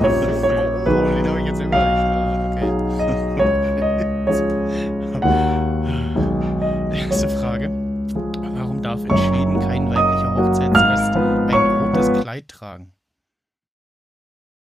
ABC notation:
X:1
M:2/4
L:1/8
Q:1/4=70
K:G#m
V:1 name="Grand piano"
_d d B2 | [K:F#] e3 d | c d c2 | f3 d |
c2 z2 | [cc']2 [dd']2 | [=f=f']2 [cc']2 |]
V:2 name="Grand piano" clef=bass
[_B,,,=G,_D=G]2 [=B,,,^D,^D^G]2 | [K:F#] B,,,2 [F,DG]2 | C,,2 [E,CG]2 | [D,,D,A,F]2 [B,,,D,G,G]2 |
C,,2 [E,G,G]2 | [F,,,F,,] [F,A,F]2 [F,A,F] | [_A,,,_A,,] [=F,_C_c]2 [F,Cc] |]